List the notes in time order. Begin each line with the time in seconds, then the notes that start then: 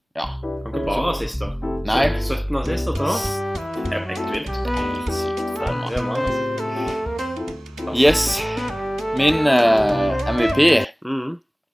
0.24 C2
0.43 D4 E4 G4 B4
0.73 C#4 E4 G#4 C#5
0.83 F#1
1.23 A#1
1.34 C2
1.44 F1
1.62 C4 E4 G4 A4
1.93 B3 E4 F4 A4
2.04 G1
2.64 C2 B3 D4 E4 G4, ride
2.94 G2 E3 E4, hi-hat pedal, ride
3.13 G3 G4, ride
3.24 G2, ride
3.54 F2 E3 E4, hi-hat pedal, ride
3.74 A3 C4 E4 F#4, ride
3.84 F#2, ride
4.05 F#3 F#4
4.15 A3 C4 E4 F#4 A4, hi-hat pedal, ride
4.34 muted upright bass stroke, ride
4.46 B1 G3 G4, ride
4.65 B3 B4
4.77 F2 A3 D4 D#4 G4, hi-hat pedal, ride
4.95 ride
5.06 E2 G3 B3 D4 E4 G4, ride
5.37 B3 D4 E4 G4, hi-hat pedal, ride
5.55 A3 A4, ride
5.66 B2 B3 B4, ride
5.86 snare
5.96 B2 B3 B4, hi-hat pedal, ride
6.15 C4 C5, ride
6.27 A2 C#3 C4 F4 G4, ride
6.58 A3 A4, hi-hat pedal, ride
6.75 C4 C#4 F4 G4
6.87 F2, snare, ride
7.06 A#3 A#4, kick
7.19 C4 C5, hi-hat pedal, ride
7.36 C4 E4 F4 A4, ride
7.47 D2, ride
7.66 ride
7.77 C4 E4 F4 A4, hi-hat pedal, ride
8.08 A1 A3 A4, ride
8.26 G3 G4, snare, ride
8.38 A1 A3 A4, hi-hat pedal, ride
8.56 B3 B4, snare, ride
8.68 G1 G3 G4, ride
8.98 A3 A4, hi-hat pedal, ride
9.17 G3 G4, ride
9.28 D2 A3 A4, ride
9.48 B3 B4
9.58 G3 B3 D4 F4 G4 A4, hi-hat pedal, ride
9.77 C#2, ride
9.89 C2 B3 D4 E4 G4 D5, ride
10.10 C4 C5
10.19 D4 D5, hi-hat pedal, ride
10.38 B1 E4 E5, ride
10.49 G2 C4 C5, ride
10.68 B3 D4 E4 G4, ride
10.80 hi-hat pedal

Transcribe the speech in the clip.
ja. Kan ikke bare ha assister. Nei, 17 assister til nå? Det er jo helt vilt. det er helt sykt. For Ja, det er mann, altså. Yes. Min uh, MVP mm.